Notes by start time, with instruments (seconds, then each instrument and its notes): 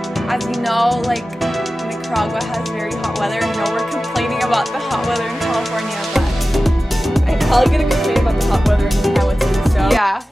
Already playing: string section E3 G3 B3 F#5, synth keys B3 E4 F#4 G4 E5
0.04 closed hi-hat, cabasa
0.15 synth keys B3 E4 F#4 G4 D5, string section E4, closed hi-hat, high conga, low conga, cabasa
0.30 cabasa
0.41 closed hi-hat, high conga, cabasa
0.54 closed hi-hat, cabasa
0.66 closed hi-hat, cabasa
0.79 cabasa
0.91 high conga, cabasa
1.03 closed hi-hat, low conga, cabasa
1.16 closed hi-hat, cabasa
1.30 cabasa
1.41 synth keys B3 E4 F#4 G4 E5, high conga, low conga, cabasa
1.54 closed hi-hat, cabasa
1.66 closed hi-hat, cabasa
1.79 closed hi-hat, cabasa
1.91 cabasa
2.04 closed hi-hat, cabasa
2.16 string section A3 B4 C#5, synth keys E4 A4 C#5, closed hi-hat, riser, high conga, low conga, cabasa
2.30 cabasa
2.40 closed hi-hat, high conga, cabasa
2.54 closed hi-hat, low conga, cabasa
2.66 closed hi-hat, cabasa
2.80 cabasa
2.91 high conga, cabasa
3.04 closed hi-hat, low conga, cabasa
3.16 closed hi-hat, high conga, cabasa
3.29 cabasa
3.41 synth keys E4 A4 E5, high conga, low conga, cabasa
3.54 closed hi-hat, cabasa
3.66 closed hi-hat, cabasa
3.79 closed hi-hat, cabasa
3.91 cabasa
4.04 closed hi-hat, cabasa
4.16 synth keys E4 A4 C#5, closed hi-hat, high conga, low conga, cabasa
4.29 cabasa
4.41 closed hi-hat, high conga, cabasa
4.54 closed hi-hat, cabasa
4.66 closed hi-hat, cabasa
4.80 cabasa
4.91 closed hi-hat, high conga, cabasa
5.04 closed hi-hat, low conga, cabasa
5.16 closed hi-hat, cabasa
5.29 cabasa
5.41 synth keys E4 A4 E5, high conga, low conga, cabasa
5.54 closed hi-hat, cabasa
5.66 closed hi-hat, cabasa
5.79 closed hi-hat, cabasa
5.91 closed hi-hat, cabasa
6.04 closed hi-hat, cabasa
6.16 analog synth bass E1, string section E3 G3 B3 F#5, synth keys B3 E4 F#4 G4 D5, nylon-string guitar E4, kick, cross-stick, closed hi-hat, crash, djembe tone, high conga, low conga, djembe bass, cabasa
6.29 nylon-string guitar E5, cabasa
6.41 open hi-hat, high conga, cabasa
6.54 analog synth bass D1, nylon-string guitar G4, closed hi-hat, djembe slap, djembe tone, high conga, low conga, cabasa
6.66 nylon-string guitar E4, kick, closed hi-hat, cabasa
6.80 cabasa
6.91 analog synth bass E1, nylon-string guitar A4, open hi-hat, cabasa
7.04 nylon-string guitar G4, closed hi-hat, djembe tone, low conga, cabasa
7.16 kick, closed hi-hat, high conga, djembe bass, cabasa
7.29 analog synth bass E1, nylon-string guitar E5, cabasa
7.40 synth keys B3 E4 F#4 G4 D5, nylon-string guitar A4, mid tom, open hi-hat, djembe slap, djembe tone, high conga, low conga, cabasa
7.54 closed hi-hat, cabasa
7.66 analog synth bass E1, nylon-string guitar E4, kick, closed hi-hat, cabasa
7.79 nylon-string guitar D4, cabasa
7.91 synth keys B3 E4 F#4 G4 D5, cross-stick, mid tom, open hi-hat, djembe tone, cabasa
8.04 nylon-string guitar G4, closed hi-hat, cabasa
8.16 analog synth bass E1, synth keys B3 E4 F#4 G4 D5, nylon-string guitar E4, kick, cross-stick, closed hi-hat, high conga, djembe bass, low conga, cabasa
8.29 djembe tone, cabasa
8.41 nylon-string guitar G4, open hi-hat, high conga, cabasa
8.54 analog synth bass D1, nylon-string guitar A4, kick, closed hi-hat, djembe slap, high conga, cabasa
8.66 kick, closed hi-hat, cabasa
8.78 nylon-string guitar D4, djembe tone, cabasa
8.91 analog synth bass E1, open hi-hat, cabasa
9.04 nylon-string guitar G4, closed hi-hat, low conga, cabasa
9.15 nylon-string guitar B4, kick, cross-stick, closed hi-hat, djembe tone, high conga, cabasa
9.29 analog synth bass E1, cabasa
9.41 synth keys B3 E4 F#4 G4 D5, nylon-string guitar G4, cross-stick, mid tom, open hi-hat, high conga, low conga, cabasa
9.54 nylon-string guitar A4, closed hi-hat, cabasa
9.65 analog synth bass E1, kick, closed hi-hat, djembe tone, high conga, djembe bass, cabasa
9.79 nylon-string guitar D4, mid tom, djembe slap, cabasa
9.91 nylon-string guitar B3, synth keys B3 E4 F#4 G4 D5, cross-stick, open hi-hat, cabasa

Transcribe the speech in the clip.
As you know, like Nicaragua has very hot weather. I know we're complaining about the hot weather in California, but I We're know. probably gonna complain about the hot weather in Nicaragua too. So Yeah.